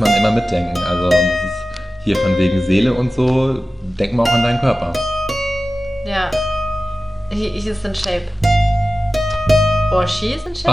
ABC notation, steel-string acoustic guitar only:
X:1
M:6/8
L:1/8
Q:3/8=57
K:Ab
V:1 name="Steel-string acoustic guitar"
f2 e e3 | c4- c z | f2 e d3 | e4- e z |
f2 e e3 |]